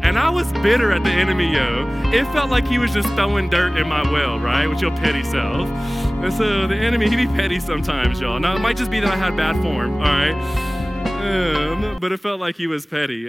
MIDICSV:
0, 0, Header, 1, 6, 480
1, 0, Start_track
1, 0, Key_signature, -5, "major"
1, 0, Tempo, 1000000
1, 19, Time_signature, 4, 2, 24, 8
1, 5751, End_track
2, 0, Start_track
2, 0, Title_t, "Clean electric guitar"
2, 0, Program_c, 0, 27
2, 266, Note_on_c, 0, 70, 65
2, 271, Note_on_c, 0, 58, 58
2, 488, Note_off_c, 0, 58, 0
2, 502, Note_off_c, 0, 70, 0
2, 504, Note_on_c, 0, 68, 81
2, 509, Note_on_c, 0, 56, 63
2, 725, Note_off_c, 0, 68, 0
2, 728, Note_off_c, 0, 56, 0
2, 743, Note_on_c, 0, 70, 80
2, 752, Note_on_c, 0, 58, 68
2, 969, Note_off_c, 0, 58, 0
2, 980, Note_off_c, 0, 70, 0
2, 982, Note_on_c, 0, 72, 88
2, 989, Note_on_c, 0, 60, 74
2, 1441, Note_off_c, 0, 72, 0
2, 1445, Note_off_c, 0, 60, 0
2, 1463, Note_on_c, 0, 73, 91
2, 1473, Note_on_c, 0, 61, 70
2, 1527, Note_off_c, 0, 73, 0
2, 1536, Note_off_c, 0, 61, 0
2, 1706, Note_on_c, 0, 75, 90
2, 1716, Note_on_c, 0, 63, 67
2, 1926, Note_off_c, 0, 75, 0
2, 1931, Note_off_c, 0, 63, 0
2, 1943, Note_on_c, 0, 73, 106
2, 1954, Note_on_c, 0, 61, 79
2, 2170, Note_off_c, 0, 61, 0
2, 2175, Note_off_c, 0, 73, 0
2, 2181, Note_on_c, 0, 73, 92
2, 2193, Note_on_c, 0, 61, 70
2, 2245, Note_off_c, 0, 73, 0
2, 2256, Note_off_c, 0, 61, 0
2, 2422, Note_on_c, 0, 70, 79
2, 2431, Note_on_c, 0, 58, 65
2, 3602, Note_off_c, 0, 70, 0
2, 3606, Note_off_c, 0, 58, 0
2, 4111, Note_on_c, 0, 69, 76
2, 4116, Note_on_c, 0, 57, 53
2, 4174, Note_off_c, 0, 69, 0
2, 4178, Note_off_c, 0, 57, 0
2, 4350, Note_on_c, 0, 68, 81
2, 4356, Note_on_c, 0, 56, 67
2, 4805, Note_off_c, 0, 68, 0
2, 4808, Note_off_c, 0, 56, 0
2, 4828, Note_on_c, 0, 72, 104
2, 4832, Note_on_c, 0, 60, 73
2, 5047, Note_off_c, 0, 72, 0
2, 5049, Note_off_c, 0, 60, 0
2, 5071, Note_on_c, 0, 60, 71
2, 5073, Note_on_c, 0, 72, 78
2, 5289, Note_off_c, 0, 60, 0
2, 5306, Note_off_c, 0, 72, 0
2, 5307, Note_on_c, 0, 61, 72
2, 5308, Note_on_c, 0, 73, 80
2, 5370, Note_off_c, 0, 73, 0
2, 5371, Note_off_c, 0, 61, 0
2, 5545, Note_on_c, 0, 60, 81
2, 5547, Note_on_c, 0, 72, 89
2, 5751, Note_off_c, 0, 60, 0
2, 5751, Note_off_c, 0, 72, 0
2, 5751, End_track
3, 0, Start_track
3, 0, Title_t, "String section"
3, 0, Program_c, 1, 48
3, 0, Note_on_c, 1, 56, 67
3, 15, Note_on_c, 1, 63, 77
3, 16, Note_on_c, 1, 53, 68
3, 17, Note_on_c, 1, 49, 72
3, 967, Note_off_c, 1, 63, 0
3, 973, Note_on_c, 1, 65, 85
3, 1919, Note_off_c, 1, 49, 0
3, 1920, Note_off_c, 1, 56, 0
3, 1939, Note_on_c, 1, 58, 67
3, 1943, Note_on_c, 1, 49, 75
3, 2889, Note_off_c, 1, 58, 0
3, 2901, Note_on_c, 1, 56, 70
3, 3837, Note_off_c, 1, 65, 0
3, 3838, Note_off_c, 1, 53, 0
3, 3842, Note_off_c, 1, 49, 0
3, 3850, Note_off_c, 1, 56, 0
3, 3857, Note_on_c, 1, 49, 72
3, 3858, Note_on_c, 1, 66, 76
3, 3861, Note_on_c, 1, 54, 70
3, 4809, Note_off_c, 1, 66, 0
3, 4821, Note_on_c, 1, 65, 86
3, 5751, Note_off_c, 1, 49, 0
3, 5751, Note_off_c, 1, 54, 0
3, 5751, Note_off_c, 1, 65, 0
3, 5751, End_track
4, 0, Start_track
4, 0, Title_t, "Grand piano"
4, 0, Program_c, 2, 0
4, 0, Control_c, 2, 64, 127
4, 23, Note_on_c, 2, 49, 63
4, 25, Control_c, 2, 64, 0
4, 109, Control_c, 2, 64, 127
4, 257, Note_off_c, 2, 49, 0
4, 264, Note_on_c, 2, 49, 56
4, 494, Note_off_c, 2, 49, 0
4, 501, Note_on_c, 2, 49, 55
4, 730, Note_off_c, 2, 49, 0
4, 738, Note_on_c, 2, 49, 51
4, 971, Note_off_c, 2, 49, 0
4, 978, Note_on_c, 2, 49, 57
4, 1451, Note_off_c, 2, 49, 0
4, 1458, Note_on_c, 2, 49, 51
4, 1924, Note_off_c, 2, 49, 0
4, 1938, Note_on_c, 2, 49, 63
4, 1945, Control_c, 2, 64, 0
4, 2034, Control_c, 2, 64, 127
4, 2168, Note_off_c, 2, 49, 0
4, 2175, Note_on_c, 2, 49, 52
4, 2410, Note_off_c, 2, 49, 0
4, 2417, Note_on_c, 2, 49, 56
4, 2653, Note_off_c, 2, 49, 0
4, 2660, Note_on_c, 2, 49, 53
4, 2892, Note_off_c, 2, 49, 0
4, 2899, Note_on_c, 2, 49, 52
4, 3372, Note_off_c, 2, 49, 0
4, 3379, Note_on_c, 2, 49, 52
4, 3845, Note_off_c, 2, 49, 0
4, 3856, Note_on_c, 2, 54, 62
4, 3866, Control_c, 2, 64, 0
4, 3943, Control_c, 2, 64, 127
4, 4087, Note_off_c, 2, 54, 0
4, 4094, Note_on_c, 2, 54, 53
4, 4333, Note_off_c, 2, 54, 0
4, 4340, Note_on_c, 2, 54, 59
4, 4570, Note_off_c, 2, 54, 0
4, 4577, Note_on_c, 2, 54, 55
4, 4813, Note_off_c, 2, 54, 0
4, 4820, Note_on_c, 2, 54, 55
4, 5292, Note_off_c, 2, 54, 0
4, 5299, Note_on_c, 2, 54, 51
4, 5751, Note_off_c, 2, 54, 0
4, 5751, End_track
5, 0, Start_track
5, 0, Title_t, "Sub bass"
5, 0, Program_c, 3, 38
5, 21, Note_on_c, 3, 37, 103
5, 721, Note_off_c, 3, 37, 0
5, 740, Note_on_c, 3, 32, 87
5, 1219, Note_on_c, 3, 37, 92
5, 1226, Note_off_c, 3, 32, 0
5, 1920, Note_off_c, 3, 37, 0
5, 1939, Note_on_c, 3, 37, 104
5, 2640, Note_off_c, 3, 37, 0
5, 2657, Note_on_c, 3, 29, 84
5, 3138, Note_on_c, 3, 37, 90
5, 3146, Note_off_c, 3, 29, 0
5, 3600, Note_off_c, 3, 37, 0
5, 3621, Note_on_c, 3, 29, 99
5, 3843, Note_off_c, 3, 29, 0
5, 3863, Note_on_c, 3, 30, 100
5, 4562, Note_off_c, 3, 30, 0
5, 4581, Note_on_c, 3, 37, 80
5, 5062, Note_on_c, 3, 30, 88
5, 5069, Note_off_c, 3, 37, 0
5, 5751, Note_off_c, 3, 30, 0
5, 5751, End_track
6, 0, Start_track
6, 0, Title_t, "Drums"
6, 21, Note_on_c, 9, 36, 110
6, 22, Note_on_c, 9, 43, 95
6, 69, Note_off_c, 9, 36, 0
6, 70, Note_off_c, 9, 43, 0
6, 503, Note_on_c, 9, 38, 101
6, 551, Note_off_c, 9, 38, 0
6, 740, Note_on_c, 9, 43, 68
6, 788, Note_off_c, 9, 43, 0
6, 980, Note_on_c, 9, 43, 68
6, 981, Note_on_c, 9, 36, 94
6, 1028, Note_off_c, 9, 43, 0
6, 1029, Note_off_c, 9, 36, 0
6, 1220, Note_on_c, 9, 36, 93
6, 1268, Note_off_c, 9, 36, 0
6, 1341, Note_on_c, 9, 43, 73
6, 1389, Note_off_c, 9, 43, 0
6, 1464, Note_on_c, 9, 38, 110
6, 1512, Note_off_c, 9, 38, 0
6, 1582, Note_on_c, 9, 43, 56
6, 1630, Note_off_c, 9, 43, 0
6, 1821, Note_on_c, 9, 43, 56
6, 1869, Note_off_c, 9, 43, 0
6, 1941, Note_on_c, 9, 43, 107
6, 1989, Note_off_c, 9, 43, 0
6, 2424, Note_on_c, 9, 38, 105
6, 2472, Note_off_c, 9, 38, 0
6, 2658, Note_on_c, 9, 43, 69
6, 2706, Note_off_c, 9, 43, 0
6, 2902, Note_on_c, 9, 36, 90
6, 2902, Note_on_c, 9, 43, 73
6, 2950, Note_off_c, 9, 36, 0
6, 2950, Note_off_c, 9, 43, 0
6, 3263, Note_on_c, 9, 43, 69
6, 3311, Note_off_c, 9, 43, 0
6, 3385, Note_on_c, 9, 38, 99
6, 3433, Note_off_c, 9, 38, 0
6, 3504, Note_on_c, 9, 43, 60
6, 3552, Note_off_c, 9, 43, 0
6, 3743, Note_on_c, 9, 43, 58
6, 3791, Note_off_c, 9, 43, 0
6, 3862, Note_on_c, 9, 36, 115
6, 3864, Note_on_c, 9, 43, 104
6, 3910, Note_off_c, 9, 36, 0
6, 3912, Note_off_c, 9, 43, 0
6, 4348, Note_on_c, 9, 38, 98
6, 4396, Note_off_c, 9, 38, 0
6, 4583, Note_on_c, 9, 43, 74
6, 4631, Note_off_c, 9, 43, 0
6, 4823, Note_on_c, 9, 36, 89
6, 4823, Note_on_c, 9, 43, 73
6, 4871, Note_off_c, 9, 36, 0
6, 4871, Note_off_c, 9, 43, 0
6, 5061, Note_on_c, 9, 36, 86
6, 5109, Note_off_c, 9, 36, 0
6, 5183, Note_on_c, 9, 43, 72
6, 5231, Note_off_c, 9, 43, 0
6, 5305, Note_on_c, 9, 38, 113
6, 5353, Note_off_c, 9, 38, 0
6, 5659, Note_on_c, 9, 43, 55
6, 5707, Note_off_c, 9, 43, 0
6, 5751, End_track
0, 0, End_of_file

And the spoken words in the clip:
And I was bitter at the enemy, yo. It felt like he was just throwing dirt in my well, right? With your petty self. And so the enemy, he be petty sometimes, y'all. Now, it might just be that I had bad form, all right? Um, but it felt like he was petty.